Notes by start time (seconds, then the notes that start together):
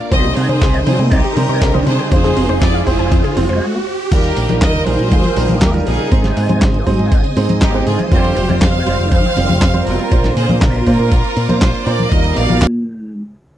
Already playing: riser
0.11 C2 G3 C4 D#4 C5 D#5 G5 D#6, kick, closed hi-hat
0.24 G4, closed hi-hat
0.37 C3 C4 G#4 C5, open hi-hat
0.49 C3 D#3 C4 D#4 C5, closed hi-hat
0.62 C2 C4, kick, snare, closed hi-hat
0.74 D#5, closed hi-hat
0.86 C3 G3 C4 D#4 G#4 C5, open hi-hat
0.99 C3 G5, closed hi-hat
1.12 C2 C4 D#4 G4, kick, closed hi-hat
1.24 G4, closed hi-hat
1.37 C3 G3 C4 D#4 G4 A#4 C5, open hi-hat
1.49 C3 C5, closed hi-hat
1.62 C2 C4, kick, snare, closed hi-hat
1.74 G3 C4 D#4 C5 D#5, closed hi-hat
1.87 C3 C4 G#4 C5, open hi-hat
1.99 G5, closed hi-hat
2.11 F2 G#3 C4 F4 G#4 C5 F5 C6, kick, closed hi-hat
2.24 G#4, snare, closed hi-hat
2.37 F1 C4, open hi-hat
2.49 F1 G#3 C4 F4 C5, closed hi-hat
2.62 F2 C4 G#4 D5, kick, snare, closed hi-hat
2.74 F5, closed hi-hat
2.87 F1 G#3 C4 F4 G#4 C5, kick, open hi-hat
2.99 F1 G#5, closed hi-hat
3.12 F2 C4, kick, closed hi-hat
3.24 G#4, closed hi-hat
3.37 F1 G#3 C4 F4 C5, open hi-hat
3.49 F1 C5, closed hi-hat
4.11 D#2 G3 D#4 F4 G4 A#4 F5 G5 D#6, kick, closed hi-hat, crash
4.24 closed hi-hat
4.37 A#1, open hi-hat
4.49 A#1 G3 D#4 F4 A#4, closed hi-hat, high conga
4.61 D#2 A#4 D#5, kick, snare, clap, closed hi-hat
4.74 closed hi-hat
4.87 A#1 G3 D#4 F4 G#4 A#4 C5, open hi-hat
4.99 A#1, closed hi-hat
5.12 D#2, kick, closed hi-hat
5.24 closed hi-hat, high conga
5.37 A#1 G3 D#4 F4 A#4, open hi-hat
5.49 A#1, closed hi-hat, high conga
5.61 D#2 G4 A#4, kick, snare, clap, closed hi-hat
5.74 G3 D#4 F4 A#4, closed hi-hat
5.87 A#1 D#4 G#4, open hi-hat, high conga
5.99 closed hi-hat
6.12 G#1 G#3 C4 D#4 C5 D#5 G#5, kick, closed hi-hat
6.24 snare, closed hi-hat
6.37 G#2, open hi-hat
6.49 G#2 G#3 C4 D#4 C5, closed hi-hat, high conga
6.62 G#1, kick, snare, clap, closed hi-hat
6.74 closed hi-hat
6.87 G#2 G#3 C4 D#4 C5, kick, open hi-hat
6.99 G#2, closed hi-hat
7.12 G#1, kick, closed hi-hat
7.24 closed hi-hat
7.37 G#2 G#3 C4 D#4 C5, open hi-hat
7.49 G#2, closed hi-hat, high conga
7.62 G#1 D#4 G4, kick, snare, clap, closed hi-hat
7.74 G#3 C4 D#4 C5, closed hi-hat
7.87 G#2 F4 G#4, open hi-hat
7.99 closed hi-hat, high conga
8.12 F2 G3 C4 F4 G4 C5 F5 G5 F6, kick, closed hi-hat
8.24 closed hi-hat
8.37 F1, open hi-hat
8.49 F1 G3 C4 F4 C5, closed hi-hat, high conga
8.62 F2 C5 F5, kick, snare, clap, closed hi-hat
8.74 closed hi-hat
8.87 F1 G3 C4 F4 C5, open hi-hat
8.99 F1, closed hi-hat
9.12 F2 C5 F5, kick, closed hi-hat
9.24 closed hi-hat, high conga
9.36 F1 G3 C4 F4 C5, open hi-hat
9.49 F1, closed hi-hat, high conga
9.62 F2, kick, snare, clap, closed hi-hat
9.74 G3 C4 F4 C5, closed hi-hat
9.87 F1 F4 A#4, open hi-hat, high conga
9.99 closed hi-hat
10.11 A#1 A#3 D4 F4 C5 A#5 D6, kick, closed hi-hat
10.24 snare, closed hi-hat
10.37 A#2 G#4 C5, open hi-hat
10.49 A#2 A#3 D4 F4 C5, closed hi-hat, high conga
10.62 A#1 F4 A#4, kick, snare, clap, closed hi-hat
10.74 closed hi-hat
10.87 A#2 A#3 D4 F4 C5, kick, open hi-hat
10.99 A#2, closed hi-hat
11.12 A#1, kick, closed hi-hat
11.24 closed hi-hat
11.37 A#2, open hi-hat
11.49 A#2 A#3 D4 F4 C5, closed hi-hat, high conga
11.62 A#1 F4 C5, kick, snare, clap, closed hi-hat
11.74 closed hi-hat
11.87 A#2 A#3 D4 F4 A#4 C5 D5, open hi-hat
11.99 closed hi-hat, high conga
12.12 D#2 G3 D#4 F4 A#4 D#5 G5 A#5, kick, closed hi-hat
12.24 closed hi-hat
12.37 A#1 D5 F5, open hi-hat
12.49 A#1 G3 D#4 F4 A#4, closed hi-hat, high conga
12.62 D#2, kick, snare, clap, closed hi-hat